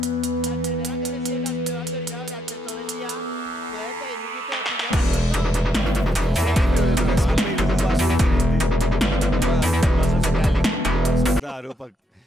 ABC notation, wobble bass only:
X:1
M:4/4
L:1/8
Q:1/4=147
K:Clyd
V:1 name="Wobble bass" clef=bass
z8 | z8 | z8 | E,,,2 E,,,2 G,,,2 E,,, E,, |
E,,,2 E,,,2 z F,,,2 E,, | E,,,2 E,,,2 G,,,2 E,,, E,, | E,,,2 E,,,2 z E,,,2 G,,, |]